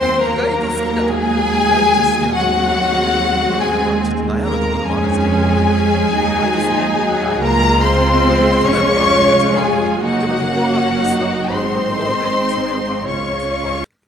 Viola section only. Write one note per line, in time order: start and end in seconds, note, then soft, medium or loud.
0.00 2.32 F#3 medium
0.00 2.31 A#3 medium
2.36 4.83 G#3 medium
2.36 4.83 C4 medium
4.87 6.11 G#3 medium
4.87 6.11 C#4 medium
6.15 6.58 F#3 medium
6.15 7.41 D#4 medium
6.57 6.99 F3 medium
7.00 7.41 F#3 medium
7.42 10.03 G#3 medium
7.42 8.65 F4 medium
8.68 10.00 F4 medium
10.03 11.51 A#3 medium
10.03 10.51 D#4 medium
10.51 11.01 C#4 medium
11.02 11.53 D#4 medium
11.53 13.06 G#3 soft
11.53 13.05 D#4 medium
13.07 13.84 G#3 soft
13.07 13.84 F4 soft